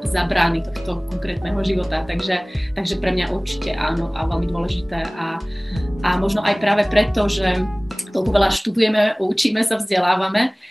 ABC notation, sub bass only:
X:1
M:4/4
L:1/16
Q:"Swing 16ths" 1/4=84
K:F#m
V:1 name="Sub bass" clef=bass
F,,,6- F,,, B,,, G,,,3 G,,, z2 F,,, z | F,,,6- F,,, G,,, E,,,3 E,,, z2 ^E,,,2 | F,,,3 z3 G,,,2 G,,,4 z2 F,,,2 |]